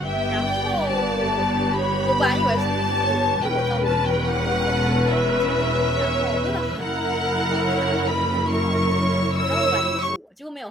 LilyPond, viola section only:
\new Staff \with { instrumentName = "Viola section" } { \time 4/4 \key g \lydian \tempo 4 = 71 << { g'1 | b'1 | ais'2 ais'4 ais'8 g'8 | } \\ { b1 | cis'1 | e'2 e'4 e'4 | } >> }